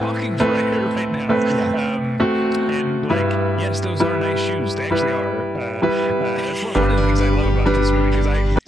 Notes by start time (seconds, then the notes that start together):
Already playing: A2 A3 C4 B4
0.40 A3 C4 B4
1.29 A3 C4 B4
2.20 A3 C4 F#4
3.10 G2 G3 E4 B4
4.00 G3 E4 B4
4.90 G3 E4 B4
5.82 G3 E4 B4
6.75 G1 G2 G3 D4 B4
6.98 D4
7.21 B4
7.43 G1 G4
7.66 G3 D4 B4
7.89 G4
8.12 D4
8.34 B4